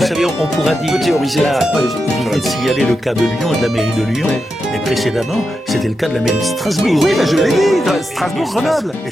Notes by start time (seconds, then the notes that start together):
0.15 C#5
0.28 G2 C3 F3 C4 D4 G4 D5
0.50 F3 C4 D4 G4 D#5
0.63 G2 C3 F3 C4 D4 G4 F5
0.88 F#5
1.01 G2 C3 F3 C4 D4 G4 F5
1.25 G#4
1.37 G2 C3 F3 C4 D4 G4 C5
1.61 F5
1.72 C3 G3 A#3 D#4 G4 D#5
1.94 A#3 D#4 G4
2.07 C3 G3 A#3 D#4 G4 A#4
2.32 D5
2.44 C3 G3 A#3 D#4 G4 D#5
2.68 C5
2.79 C3 G3 A#3 D#4 G4
3.15 C3 G3 A#3 D#4 G4 A#4
3.38 A#3 D#4 G4 C5
3.51 C3 G3 A#3 D#4 G4 D5
3.78 D#5
3.87 C3 G3 A#3 D#4 G4
3.92 D5
4.15 C5
4.23 C3 G3 A#3 D#4 G4
4.29 C5
4.51 A#4
4.59 G#2 D#3 G3 C4 D#4 G#4
4.63 G#4
4.81 G3 C4 D#4 G#4
4.86 G4
4.95 G#2 D#3 G3 C4 D#4 G#4
5.22 C5
5.32 G#2 D#3 G3 C4 D#4 G#4
5.68 G#2 D#3 G3 C4 D#4 G#4
6.04 F3 C4 D#4 A4
6.25 C4 D#4 A4 C5
6.39 F3 C4 D#4 A4
6.65 D5
6.75 F3 C4 D#4 A4 D#5
7.01 D5
7.12 F3 C4 D#4 A4
7.37 C5
7.49 G2 D3 F3 B3 D4 G4 B4
7.70 F3 B3 D4 G4
7.85 G2 D3 F3 B3 D4 G4
8.21 G2 D3 F3 B3 D4 G4
8.57 G2 D3 F3 B3 D4 G4
8.93 C3 G3 A#3 D#4 G4